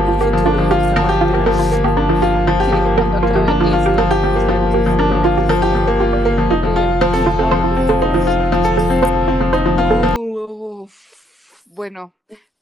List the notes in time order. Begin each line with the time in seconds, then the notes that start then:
Already playing: G1 F3 A#3 D4 F4 G4
0.08 F4
0.21 A#3 G4
0.33 F3
0.46 D4 F4
0.58 F3
0.71 F4 G4
0.96 F3 A#4
1.09 G4
1.21 F3 F4
1.34 A#3 G4
1.46 F3 A#4
1.59 F4
1.71 A#3
1.84 F3 G4
1.97 D4 A#4
2.09 F3 F4
2.22 F4 G4
2.47 F3 F4
2.60 G4
2.72 F3 G4
2.85 A#3
2.98 F3 A#4
3.23 A#3 F4
3.35 F3 G4
3.48 D4 A#4
3.60 F3 F4
3.73 F4
3.86 G4
3.98 F3 A#4
4.11 F4 G4
4.23 F3 G4
4.36 A#3
4.49 F3 F4
4.73 A#3 G4
4.86 F3
4.99 D4 A#4
5.12 F3
5.24 F4
5.38 G4
5.49 F3 A#4
5.62 F4 G4
5.75 F3
5.87 A#3 A#4
6.00 F4 G4
6.13 D5
6.25 A#3 A#4
6.38 F3
6.50 F1 D#4 F4
6.63 F3
6.76 F4 A4
7.01 F3 C5
7.14 A4
7.26 F3 F4
7.39 C4 A4
7.51 F3 C5
7.64 F4
7.76 C4
7.89 F3 A4
8.02 D#4 C5
8.14 F3 F4
8.27 F4 A4
8.52 F3 F4
8.65 A4
8.77 F3 A4
8.90 C4
9.02 F3 C5
9.28 C4 F4
9.40 F3 A4
9.53 D#4 C5
9.66 F3 F4
9.78 F4
9.91 A4
10.03 F3 C5